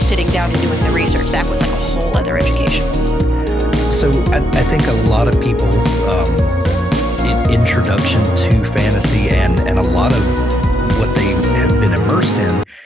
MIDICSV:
0, 0, Header, 1, 7, 480
1, 0, Start_track
1, 0, Key_signature, -6, "minor"
1, 0, Tempo, 530973
1, 975, Time_signature, 4, 2, 24, 8
1, 11421, End_track
2, 0, Start_track
2, 0, Title_t, "String machine"
2, 0, Program_c, 0, 50
2, 0, Note_on_c, 0, 70, 83
2, 0, Note_on_c, 0, 73, 76
2, 0, Note_on_c, 0, 77, 78
2, 0, Note_on_c, 0, 85, 90
2, 937, Note_off_c, 0, 77, 0
2, 937, Note_off_c, 0, 85, 0
2, 938, Note_off_c, 0, 70, 0
2, 938, Note_off_c, 0, 73, 0
2, 972, Note_on_c, 0, 75, 78
2, 972, Note_on_c, 0, 85, 94
2, 973, Note_on_c, 0, 78, 78
2, 974, Note_on_c, 0, 70, 83
2, 4777, Note_off_c, 0, 75, 0
2, 4777, Note_off_c, 0, 78, 0
2, 4814, Note_on_c, 0, 73, 74
2, 4814, Note_on_c, 0, 77, 76
2, 8617, Note_off_c, 0, 85, 0
2, 8618, Note_off_c, 0, 70, 0
2, 8618, Note_off_c, 0, 73, 0
2, 8618, Note_off_c, 0, 77, 0
2, 8655, Note_on_c, 0, 59, 76
2, 8655, Note_on_c, 0, 66, 84
2, 8655, Note_on_c, 0, 75, 79
2, 8655, Note_on_c, 0, 82, 93
2, 11421, Note_off_c, 0, 59, 0
2, 11421, Note_off_c, 0, 66, 0
2, 11421, Note_off_c, 0, 75, 0
2, 11421, Note_off_c, 0, 82, 0
2, 11421, End_track
3, 0, Start_track
3, 0, Title_t, "Analog synth lead"
3, 0, Program_c, 1, 81
3, 0, Note_on_c, 1, 73, 112
3, 492, Note_off_c, 1, 73, 0
3, 735, Note_on_c, 1, 68, 87
3, 977, Note_on_c, 1, 70, 93
3, 990, Note_off_c, 1, 68, 0
3, 1217, Note_on_c, 1, 73, 106
3, 1230, Note_off_c, 1, 70, 0
3, 1930, Note_off_c, 1, 73, 0
3, 1936, Note_on_c, 1, 73, 108
3, 2654, Note_on_c, 1, 70, 107
3, 2668, Note_off_c, 1, 73, 0
3, 3136, Note_on_c, 1, 68, 108
3, 3150, Note_off_c, 1, 70, 0
3, 3850, Note_off_c, 1, 68, 0
3, 3856, Note_on_c, 1, 66, 100
3, 4577, Note_on_c, 1, 68, 104
3, 4591, Note_off_c, 1, 66, 0
3, 5053, Note_on_c, 1, 70, 118
3, 5067, Note_off_c, 1, 68, 0
3, 5770, Note_off_c, 1, 70, 0
3, 5776, Note_on_c, 1, 73, 106
3, 5998, Note_off_c, 1, 73, 0
3, 6016, Note_on_c, 1, 73, 113
3, 6462, Note_off_c, 1, 73, 0
3, 6494, Note_on_c, 1, 77, 113
3, 6730, Note_on_c, 1, 75, 114
3, 6744, Note_off_c, 1, 77, 0
3, 7212, Note_on_c, 1, 73, 95
3, 7225, Note_off_c, 1, 75, 0
3, 7693, Note_off_c, 1, 73, 0
3, 8417, Note_on_c, 1, 68, 91
3, 8657, Note_on_c, 1, 70, 96
3, 8670, Note_off_c, 1, 68, 0
3, 8896, Note_on_c, 1, 71, 111
3, 8909, Note_off_c, 1, 70, 0
3, 9610, Note_off_c, 1, 71, 0
3, 9615, Note_on_c, 1, 71, 106
3, 10298, Note_off_c, 1, 71, 0
3, 10337, Note_on_c, 1, 70, 108
3, 10813, Note_on_c, 1, 68, 109
3, 10827, Note_off_c, 1, 70, 0
3, 11421, Note_off_c, 1, 68, 0
3, 11421, End_track
4, 0, Start_track
4, 0, Title_t, "FM electric piano"
4, 0, Program_c, 2, 5
4, 0, Note_on_c, 2, 46, 74
4, 0, Note_on_c, 2, 58, 70
4, 0, Note_on_c, 2, 61, 68
4, 0, Note_on_c, 2, 65, 68
4, 0, Note_on_c, 2, 70, 81
4, 469, Note_off_c, 2, 46, 0
4, 469, Note_off_c, 2, 58, 0
4, 469, Note_off_c, 2, 61, 0
4, 469, Note_off_c, 2, 65, 0
4, 469, Note_off_c, 2, 70, 0
4, 492, Note_on_c, 2, 46, 92
4, 492, Note_on_c, 2, 58, 86
4, 492, Note_on_c, 2, 61, 88
4, 492, Note_on_c, 2, 65, 88
4, 492, Note_on_c, 2, 70, 108
4, 944, Note_off_c, 2, 46, 0
4, 944, Note_off_c, 2, 58, 0
4, 944, Note_off_c, 2, 65, 0
4, 944, Note_off_c, 2, 70, 0
4, 945, Note_off_c, 2, 61, 0
4, 973, Note_on_c, 2, 51, 75
4, 973, Note_on_c, 2, 61, 69
4, 973, Note_on_c, 2, 63, 68
4, 973, Note_on_c, 2, 66, 68
4, 973, Note_on_c, 2, 70, 82
4, 2625, Note_off_c, 2, 51, 0
4, 2625, Note_off_c, 2, 61, 0
4, 2625, Note_off_c, 2, 63, 0
4, 2625, Note_off_c, 2, 66, 0
4, 2625, Note_off_c, 2, 70, 0
4, 2654, Note_on_c, 2, 63, 68
4, 2655, Note_on_c, 2, 51, 73
4, 2655, Note_on_c, 2, 61, 68
4, 2655, Note_on_c, 2, 66, 68
4, 2655, Note_on_c, 2, 70, 85
4, 2866, Note_off_c, 2, 51, 0
4, 2866, Note_off_c, 2, 61, 0
4, 2866, Note_off_c, 2, 63, 0
4, 2866, Note_off_c, 2, 66, 0
4, 2866, Note_off_c, 2, 70, 0
4, 2893, Note_on_c, 2, 51, 75
4, 2893, Note_on_c, 2, 61, 69
4, 2893, Note_on_c, 2, 63, 70
4, 2893, Note_on_c, 2, 66, 68
4, 2893, Note_on_c, 2, 70, 83
4, 4545, Note_off_c, 2, 51, 0
4, 4545, Note_off_c, 2, 61, 0
4, 4545, Note_off_c, 2, 63, 0
4, 4545, Note_off_c, 2, 66, 0
4, 4545, Note_off_c, 2, 70, 0
4, 4572, Note_on_c, 2, 46, 75
4, 4572, Note_on_c, 2, 61, 68
4, 4572, Note_on_c, 2, 63, 68
4, 4572, Note_on_c, 2, 66, 70
4, 4572, Note_on_c, 2, 70, 83
4, 4784, Note_off_c, 2, 61, 0
4, 4785, Note_off_c, 2, 46, 0
4, 4785, Note_off_c, 2, 63, 0
4, 4785, Note_off_c, 2, 66, 0
4, 4785, Note_off_c, 2, 70, 0
4, 4813, Note_on_c, 2, 46, 77
4, 4813, Note_on_c, 2, 65, 70
4, 4813, Note_on_c, 2, 70, 85
4, 4814, Note_on_c, 2, 58, 71
4, 4814, Note_on_c, 2, 61, 68
4, 6465, Note_off_c, 2, 46, 0
4, 6465, Note_off_c, 2, 58, 0
4, 6465, Note_off_c, 2, 61, 0
4, 6465, Note_off_c, 2, 65, 0
4, 6465, Note_off_c, 2, 70, 0
4, 6494, Note_on_c, 2, 46, 73
4, 6494, Note_on_c, 2, 58, 69
4, 6494, Note_on_c, 2, 61, 68
4, 6494, Note_on_c, 2, 65, 70
4, 6494, Note_on_c, 2, 70, 82
4, 6705, Note_off_c, 2, 46, 0
4, 6705, Note_off_c, 2, 65, 0
4, 6705, Note_off_c, 2, 70, 0
4, 6706, Note_off_c, 2, 58, 0
4, 6706, Note_off_c, 2, 61, 0
4, 6733, Note_on_c, 2, 46, 77
4, 6734, Note_on_c, 2, 58, 70
4, 6734, Note_on_c, 2, 61, 68
4, 6734, Note_on_c, 2, 65, 71
4, 6734, Note_on_c, 2, 70, 84
4, 8385, Note_off_c, 2, 46, 0
4, 8385, Note_off_c, 2, 58, 0
4, 8385, Note_off_c, 2, 61, 0
4, 8385, Note_off_c, 2, 70, 0
4, 8386, Note_off_c, 2, 65, 0
4, 8413, Note_on_c, 2, 47, 75
4, 8413, Note_on_c, 2, 58, 69
4, 8413, Note_on_c, 2, 61, 71
4, 8413, Note_on_c, 2, 65, 68
4, 8413, Note_on_c, 2, 70, 83
4, 8625, Note_off_c, 2, 47, 0
4, 8625, Note_off_c, 2, 58, 0
4, 8625, Note_off_c, 2, 61, 0
4, 8625, Note_off_c, 2, 65, 0
4, 8625, Note_off_c, 2, 70, 0
4, 8653, Note_on_c, 2, 59, 69
4, 8653, Note_on_c, 2, 82, 85
4, 8654, Note_on_c, 2, 47, 76
4, 8654, Note_on_c, 2, 63, 71
4, 8654, Note_on_c, 2, 66, 72
4, 10305, Note_off_c, 2, 47, 0
4, 10305, Note_off_c, 2, 59, 0
4, 10305, Note_off_c, 2, 63, 0
4, 10305, Note_off_c, 2, 66, 0
4, 10305, Note_off_c, 2, 82, 0
4, 10333, Note_on_c, 2, 47, 72
4, 10333, Note_on_c, 2, 59, 68
4, 10333, Note_on_c, 2, 63, 70
4, 10333, Note_on_c, 2, 66, 71
4, 10333, Note_on_c, 2, 70, 84
4, 10545, Note_off_c, 2, 47, 0
4, 10545, Note_off_c, 2, 59, 0
4, 10545, Note_off_c, 2, 63, 0
4, 10545, Note_off_c, 2, 66, 0
4, 10545, Note_off_c, 2, 70, 0
4, 10574, Note_on_c, 2, 47, 74
4, 10574, Note_on_c, 2, 59, 69
4, 10574, Note_on_c, 2, 63, 71
4, 10574, Note_on_c, 2, 66, 72
4, 10574, Note_on_c, 2, 70, 88
4, 11421, Note_off_c, 2, 47, 0
4, 11421, Note_off_c, 2, 59, 0
4, 11421, Note_off_c, 2, 63, 0
4, 11421, Note_off_c, 2, 66, 0
4, 11421, Note_off_c, 2, 70, 0
4, 11421, End_track
5, 0, Start_track
5, 0, Title_t, "Detuned saw bass"
5, 0, Program_c, 3, 39
5, 14, Note_on_c, 3, 34, 79
5, 222, Note_off_c, 3, 34, 0
5, 255, Note_on_c, 3, 34, 93
5, 463, Note_off_c, 3, 34, 0
5, 495, Note_on_c, 3, 41, 95
5, 703, Note_off_c, 3, 41, 0
5, 735, Note_on_c, 3, 41, 99
5, 943, Note_off_c, 3, 41, 0
5, 976, Note_on_c, 3, 27, 97
5, 1183, Note_off_c, 3, 27, 0
5, 1215, Note_on_c, 3, 27, 86
5, 1423, Note_off_c, 3, 27, 0
5, 1454, Note_on_c, 3, 27, 91
5, 1662, Note_off_c, 3, 27, 0
5, 1694, Note_on_c, 3, 27, 86
5, 1902, Note_off_c, 3, 27, 0
5, 1936, Note_on_c, 3, 34, 80
5, 2143, Note_off_c, 3, 34, 0
5, 2177, Note_on_c, 3, 34, 98
5, 2383, Note_off_c, 3, 34, 0
5, 2415, Note_on_c, 3, 27, 92
5, 2623, Note_off_c, 3, 27, 0
5, 2656, Note_on_c, 3, 27, 102
5, 2863, Note_off_c, 3, 27, 0
5, 2896, Note_on_c, 3, 34, 89
5, 3103, Note_off_c, 3, 34, 0
5, 3135, Note_on_c, 3, 34, 91
5, 3343, Note_off_c, 3, 34, 0
5, 3376, Note_on_c, 3, 34, 96
5, 3583, Note_off_c, 3, 34, 0
5, 3615, Note_on_c, 3, 34, 85
5, 3823, Note_off_c, 3, 34, 0
5, 3855, Note_on_c, 3, 27, 78
5, 4063, Note_off_c, 3, 27, 0
5, 4097, Note_on_c, 3, 27, 92
5, 4303, Note_off_c, 3, 27, 0
5, 4336, Note_on_c, 3, 34, 100
5, 4543, Note_off_c, 3, 34, 0
5, 4576, Note_on_c, 3, 34, 97
5, 4783, Note_off_c, 3, 34, 0
5, 4816, Note_on_c, 3, 34, 97
5, 5023, Note_off_c, 3, 34, 0
5, 5056, Note_on_c, 3, 34, 87
5, 5263, Note_off_c, 3, 34, 0
5, 5297, Note_on_c, 3, 34, 89
5, 5504, Note_off_c, 3, 34, 0
5, 5535, Note_on_c, 3, 34, 87
5, 5743, Note_off_c, 3, 34, 0
5, 5776, Note_on_c, 3, 41, 81
5, 5983, Note_off_c, 3, 41, 0
5, 6015, Note_on_c, 3, 41, 97
5, 6222, Note_off_c, 3, 41, 0
5, 6255, Note_on_c, 3, 34, 91
5, 6463, Note_off_c, 3, 34, 0
5, 6494, Note_on_c, 3, 34, 104
5, 6702, Note_off_c, 3, 34, 0
5, 6735, Note_on_c, 3, 41, 88
5, 6943, Note_off_c, 3, 41, 0
5, 6975, Note_on_c, 3, 41, 89
5, 7182, Note_off_c, 3, 41, 0
5, 7216, Note_on_c, 3, 41, 97
5, 7423, Note_off_c, 3, 41, 0
5, 7454, Note_on_c, 3, 41, 86
5, 7662, Note_off_c, 3, 41, 0
5, 7696, Note_on_c, 3, 34, 79
5, 7903, Note_off_c, 3, 34, 0
5, 7935, Note_on_c, 3, 34, 89
5, 8143, Note_off_c, 3, 34, 0
5, 8175, Note_on_c, 3, 34, 86
5, 8382, Note_off_c, 3, 34, 0
5, 8416, Note_on_c, 3, 34, 83
5, 8623, Note_off_c, 3, 34, 0
5, 8656, Note_on_c, 3, 35, 99
5, 8863, Note_off_c, 3, 35, 0
5, 8897, Note_on_c, 3, 35, 87
5, 9104, Note_off_c, 3, 35, 0
5, 9134, Note_on_c, 3, 35, 90
5, 9342, Note_off_c, 3, 35, 0
5, 9375, Note_on_c, 3, 35, 88
5, 9583, Note_off_c, 3, 35, 0
5, 9615, Note_on_c, 3, 30, 81
5, 9823, Note_off_c, 3, 30, 0
5, 9855, Note_on_c, 3, 30, 95
5, 10062, Note_off_c, 3, 30, 0
5, 10094, Note_on_c, 3, 35, 93
5, 10302, Note_off_c, 3, 35, 0
5, 10335, Note_on_c, 3, 35, 101
5, 10542, Note_off_c, 3, 35, 0
5, 10575, Note_on_c, 3, 44, 92
5, 10783, Note_off_c, 3, 44, 0
5, 10815, Note_on_c, 3, 44, 92
5, 11022, Note_off_c, 3, 44, 0
5, 11057, Note_on_c, 3, 44, 97
5, 11263, Note_off_c, 3, 44, 0
5, 11296, Note_on_c, 3, 44, 84
5, 11421, Note_off_c, 3, 44, 0
5, 11421, End_track
6, 0, Start_track
6, 0, Title_t, "Riser"
6, 0, Program_c, 4, 103
6, 0, Note_on_c, 4, 60, 72
6, 973, Note_off_c, 4, 60, 0
6, 11421, End_track
7, 0, Start_track
7, 0, Title_t, "Drums"
7, 14, Note_on_c, 9, 36, 116
7, 15, Note_on_c, 9, 42, 88
7, 104, Note_off_c, 9, 36, 0
7, 105, Note_off_c, 9, 42, 0
7, 254, Note_on_c, 9, 38, 62
7, 254, Note_on_c, 9, 42, 66
7, 255, Note_on_c, 9, 36, 64
7, 345, Note_off_c, 9, 36, 0
7, 345, Note_off_c, 9, 38, 0
7, 345, Note_off_c, 9, 42, 0
7, 374, Note_on_c, 9, 42, 65
7, 464, Note_off_c, 9, 42, 0
7, 493, Note_on_c, 9, 38, 117
7, 493, Note_on_c, 9, 42, 88
7, 583, Note_off_c, 9, 38, 0
7, 583, Note_off_c, 9, 42, 0
7, 733, Note_on_c, 9, 42, 65
7, 735, Note_on_c, 9, 36, 112
7, 823, Note_off_c, 9, 42, 0
7, 825, Note_off_c, 9, 36, 0
7, 854, Note_on_c, 9, 42, 64
7, 944, Note_off_c, 9, 42, 0
7, 973, Note_on_c, 9, 42, 91
7, 973, Note_on_c, 9, 49, 100
7, 975, Note_on_c, 9, 36, 114
7, 1063, Note_off_c, 9, 42, 0
7, 1063, Note_off_c, 9, 49, 0
7, 1066, Note_off_c, 9, 36, 0
7, 1214, Note_on_c, 9, 42, 69
7, 1304, Note_off_c, 9, 42, 0
7, 1334, Note_on_c, 9, 42, 68
7, 1424, Note_off_c, 9, 42, 0
7, 1454, Note_on_c, 9, 38, 118
7, 1454, Note_on_c, 9, 42, 94
7, 1544, Note_off_c, 9, 38, 0
7, 1544, Note_off_c, 9, 42, 0
7, 1695, Note_on_c, 9, 42, 68
7, 1785, Note_off_c, 9, 42, 0
7, 1813, Note_on_c, 9, 42, 69
7, 1903, Note_off_c, 9, 42, 0
7, 1932, Note_on_c, 9, 42, 95
7, 1936, Note_on_c, 9, 36, 115
7, 2022, Note_off_c, 9, 42, 0
7, 2026, Note_off_c, 9, 36, 0
7, 2173, Note_on_c, 9, 38, 63
7, 2173, Note_on_c, 9, 42, 68
7, 2176, Note_on_c, 9, 36, 62
7, 2264, Note_off_c, 9, 38, 0
7, 2264, Note_off_c, 9, 42, 0
7, 2267, Note_off_c, 9, 36, 0
7, 2294, Note_on_c, 9, 42, 68
7, 2384, Note_off_c, 9, 42, 0
7, 2414, Note_on_c, 9, 38, 118
7, 2414, Note_on_c, 9, 42, 95
7, 2504, Note_off_c, 9, 38, 0
7, 2504, Note_off_c, 9, 42, 0
7, 2654, Note_on_c, 9, 46, 79
7, 2744, Note_off_c, 9, 46, 0
7, 2774, Note_on_c, 9, 42, 69
7, 2865, Note_off_c, 9, 42, 0
7, 2893, Note_on_c, 9, 42, 95
7, 2896, Note_on_c, 9, 36, 119
7, 2984, Note_off_c, 9, 42, 0
7, 2986, Note_off_c, 9, 36, 0
7, 3135, Note_on_c, 9, 42, 67
7, 3225, Note_off_c, 9, 42, 0
7, 3255, Note_on_c, 9, 42, 68
7, 3346, Note_off_c, 9, 42, 0
7, 3374, Note_on_c, 9, 38, 119
7, 3374, Note_on_c, 9, 42, 95
7, 3464, Note_off_c, 9, 38, 0
7, 3464, Note_off_c, 9, 42, 0
7, 3614, Note_on_c, 9, 42, 71
7, 3704, Note_off_c, 9, 42, 0
7, 3733, Note_on_c, 9, 42, 68
7, 3823, Note_off_c, 9, 42, 0
7, 3853, Note_on_c, 9, 42, 100
7, 3855, Note_on_c, 9, 36, 115
7, 3943, Note_off_c, 9, 42, 0
7, 3946, Note_off_c, 9, 36, 0
7, 4094, Note_on_c, 9, 38, 65
7, 4094, Note_on_c, 9, 42, 70
7, 4185, Note_off_c, 9, 38, 0
7, 4185, Note_off_c, 9, 42, 0
7, 4214, Note_on_c, 9, 42, 67
7, 4304, Note_off_c, 9, 42, 0
7, 4334, Note_on_c, 9, 38, 123
7, 4334, Note_on_c, 9, 42, 98
7, 4425, Note_off_c, 9, 38, 0
7, 4425, Note_off_c, 9, 42, 0
7, 4573, Note_on_c, 9, 46, 77
7, 4575, Note_on_c, 9, 36, 114
7, 4664, Note_off_c, 9, 46, 0
7, 4665, Note_off_c, 9, 36, 0
7, 4694, Note_on_c, 9, 42, 70
7, 4784, Note_off_c, 9, 42, 0
7, 4813, Note_on_c, 9, 42, 93
7, 4815, Note_on_c, 9, 36, 124
7, 4904, Note_off_c, 9, 42, 0
7, 4906, Note_off_c, 9, 36, 0
7, 5053, Note_on_c, 9, 42, 67
7, 5143, Note_off_c, 9, 42, 0
7, 5173, Note_on_c, 9, 42, 67
7, 5264, Note_off_c, 9, 42, 0
7, 5293, Note_on_c, 9, 38, 123
7, 5293, Note_on_c, 9, 42, 93
7, 5384, Note_off_c, 9, 38, 0
7, 5384, Note_off_c, 9, 42, 0
7, 5534, Note_on_c, 9, 42, 66
7, 5625, Note_off_c, 9, 42, 0
7, 5654, Note_on_c, 9, 42, 68
7, 5744, Note_off_c, 9, 42, 0
7, 5772, Note_on_c, 9, 42, 95
7, 5775, Note_on_c, 9, 36, 118
7, 5863, Note_off_c, 9, 42, 0
7, 5865, Note_off_c, 9, 36, 0
7, 6014, Note_on_c, 9, 38, 66
7, 6014, Note_on_c, 9, 42, 68
7, 6015, Note_on_c, 9, 36, 66
7, 6104, Note_off_c, 9, 38, 0
7, 6104, Note_off_c, 9, 42, 0
7, 6105, Note_off_c, 9, 36, 0
7, 6134, Note_on_c, 9, 42, 68
7, 6224, Note_off_c, 9, 42, 0
7, 6254, Note_on_c, 9, 38, 117
7, 6254, Note_on_c, 9, 42, 93
7, 6344, Note_off_c, 9, 38, 0
7, 6344, Note_off_c, 9, 42, 0
7, 6493, Note_on_c, 9, 46, 75
7, 6583, Note_off_c, 9, 46, 0
7, 6614, Note_on_c, 9, 42, 67
7, 6705, Note_off_c, 9, 42, 0
7, 6735, Note_on_c, 9, 36, 120
7, 6735, Note_on_c, 9, 42, 89
7, 6825, Note_off_c, 9, 36, 0
7, 6826, Note_off_c, 9, 42, 0
7, 6975, Note_on_c, 9, 42, 65
7, 7065, Note_off_c, 9, 42, 0
7, 7095, Note_on_c, 9, 42, 67
7, 7185, Note_off_c, 9, 42, 0
7, 7215, Note_on_c, 9, 38, 116
7, 7215, Note_on_c, 9, 42, 89
7, 7305, Note_off_c, 9, 38, 0
7, 7305, Note_off_c, 9, 42, 0
7, 7455, Note_on_c, 9, 42, 63
7, 7545, Note_off_c, 9, 42, 0
7, 7575, Note_on_c, 9, 42, 63
7, 7665, Note_off_c, 9, 42, 0
7, 7694, Note_on_c, 9, 42, 94
7, 7695, Note_on_c, 9, 36, 123
7, 7784, Note_off_c, 9, 42, 0
7, 7786, Note_off_c, 9, 36, 0
7, 7934, Note_on_c, 9, 38, 66
7, 7934, Note_on_c, 9, 42, 68
7, 8025, Note_off_c, 9, 38, 0
7, 8025, Note_off_c, 9, 42, 0
7, 8054, Note_on_c, 9, 42, 66
7, 8145, Note_off_c, 9, 42, 0
7, 8176, Note_on_c, 9, 38, 119
7, 8176, Note_on_c, 9, 42, 90
7, 8266, Note_off_c, 9, 38, 0
7, 8266, Note_off_c, 9, 42, 0
7, 8414, Note_on_c, 9, 46, 76
7, 8415, Note_on_c, 9, 36, 111
7, 8504, Note_off_c, 9, 46, 0
7, 8505, Note_off_c, 9, 36, 0
7, 8534, Note_on_c, 9, 42, 63
7, 8624, Note_off_c, 9, 42, 0
7, 8654, Note_on_c, 9, 42, 88
7, 8655, Note_on_c, 9, 36, 112
7, 8744, Note_off_c, 9, 42, 0
7, 8745, Note_off_c, 9, 36, 0
7, 8893, Note_on_c, 9, 42, 64
7, 8983, Note_off_c, 9, 42, 0
7, 9012, Note_on_c, 9, 42, 66
7, 9102, Note_off_c, 9, 42, 0
7, 9132, Note_on_c, 9, 38, 117
7, 9132, Note_on_c, 9, 42, 87
7, 9223, Note_off_c, 9, 38, 0
7, 9223, Note_off_c, 9, 42, 0
7, 9371, Note_on_c, 9, 42, 62
7, 9462, Note_off_c, 9, 42, 0
7, 9494, Note_on_c, 9, 42, 61
7, 9584, Note_off_c, 9, 42, 0
7, 9613, Note_on_c, 9, 42, 88
7, 9615, Note_on_c, 9, 36, 115
7, 9703, Note_off_c, 9, 42, 0
7, 9705, Note_off_c, 9, 36, 0
7, 9853, Note_on_c, 9, 38, 64
7, 9853, Note_on_c, 9, 42, 65
7, 9854, Note_on_c, 9, 36, 62
7, 9944, Note_off_c, 9, 38, 0
7, 9944, Note_off_c, 9, 42, 0
7, 9945, Note_off_c, 9, 36, 0
7, 9973, Note_on_c, 9, 42, 66
7, 10064, Note_off_c, 9, 42, 0
7, 10092, Note_on_c, 9, 38, 117
7, 10092, Note_on_c, 9, 42, 91
7, 10182, Note_off_c, 9, 38, 0
7, 10182, Note_off_c, 9, 42, 0
7, 10333, Note_on_c, 9, 46, 79
7, 10423, Note_off_c, 9, 46, 0
7, 10453, Note_on_c, 9, 42, 66
7, 10544, Note_off_c, 9, 42, 0
7, 10572, Note_on_c, 9, 42, 86
7, 10575, Note_on_c, 9, 36, 108
7, 10663, Note_off_c, 9, 42, 0
7, 10665, Note_off_c, 9, 36, 0
7, 10814, Note_on_c, 9, 42, 64
7, 10904, Note_off_c, 9, 42, 0
7, 10933, Note_on_c, 9, 42, 63
7, 11023, Note_off_c, 9, 42, 0
7, 11053, Note_on_c, 9, 38, 112
7, 11053, Note_on_c, 9, 42, 85
7, 11144, Note_off_c, 9, 38, 0
7, 11144, Note_off_c, 9, 42, 0
7, 11294, Note_on_c, 9, 42, 65
7, 11385, Note_off_c, 9, 42, 0
7, 11421, End_track
0, 0, End_of_file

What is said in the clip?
sitting down and doing the research, that was like a whole other education. So I, I think a lot of people's um, in, introduction to fantasy and and a lot of what they have been immersed in